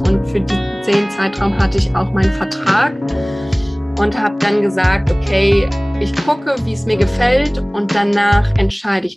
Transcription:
0.00 C#3 B3
0.05 B1 C#4, kick, closed hi-hat
0.11 D#4 A#4
0.49 F#4, closed hi-hat
0.92 G#4, finger snap, snare, clap, closed hi-hat
1.36 A#1 F#4, closed hi-hat
1.59 kick, closed hi-hat
1.78 B1, kick, closed hi-hat
2.22 D#4, kick, closed hi-hat
2.63 B2 B3 C#4, finger snap, closed hi-hat
2.68 D#4 A#4, snare, clap
3.02 C#3 A3
3.09 D2 E4 F#4, closed hi-hat
3.15 C#5
3.53 kick, closed hi-hat
3.97 closed hi-hat
4.40 finger snap, snare, clap, closed hi-hat
4.84 C#2, kick, closed hi-hat
5.06 F#4 A4, kick, closed hi-hat
5.26 E4 G#4, closed hi-hat
5.51 D4 F#4, kick
5.71 C#4 E4, closed hi-hat
5.94 A3 C#4
6.14 finger snap, clap, closed hi-hat
6.18 snare
6.57 E1, closed hi-hat
6.93 F#3 C#4
7.00 F#1 E4 G#4, kick, closed hi-hat
7.07 A#4
7.45 closed hi-hat
7.89 finger snap, snare, clap, closed hi-hat
8.13 closed hi-hat
8.32 G#1, kick, closed hi-hat
8.56 kick

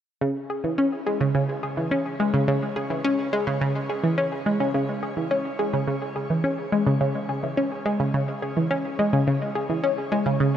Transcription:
0.21 C#3
0.50 G#4
0.64 E3
0.78 C#4
1.06 G#3
1.21 C#3
1.35 C#3
1.63 G#4
1.77 E3
1.91 C#4
2.20 G#3
2.34 C#3
2.48 C#3
2.76 G#4
2.90 E3
3.05 C#4
3.33 G#3
3.47 C#3
3.61 C#3
3.89 G#4
4.04 E3
4.18 C#4
4.46 G#3
4.60 C#3
4.74 C#3
5.03 G#4
5.17 E3
5.31 C#4
5.59 G#3
5.73 C#3
5.88 C#3
6.16 G#4
6.30 E3
6.44 C#4
6.72 G#3
6.87 C#3
7.01 C#3
7.29 G#4
7.43 E3
7.57 C#4
7.86 G#3
8.00 C#3
8.14 C#3
8.42 G#4
8.57 E3
8.71 C#4
8.99 G#3
9.13 C#3
9.27 C#3
9.55 G#4
9.70 E3
9.84 C#4
10.12 G#3
10.26 C#3
10.40 C#3

